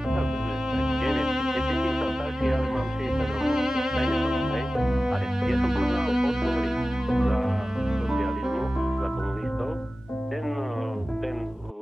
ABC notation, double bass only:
X:1
M:7/8
L:1/16
Q:1/4=90
K:Dmix
V:1 name="Double bass" clef=bass
D,,2 A,,, z D,,2 z3 D,,2 z D,, z | D,,2 A,,, z D,,2 z3 D,,2 z D,, z | C,,2 G,, z C,,2 z3 C,,2 z C,, z | C,,2 G,, z C,,2 z3 C,,2 z B,,, z |
A,,,2 z2 A,,6 A,,,3 A,,, |]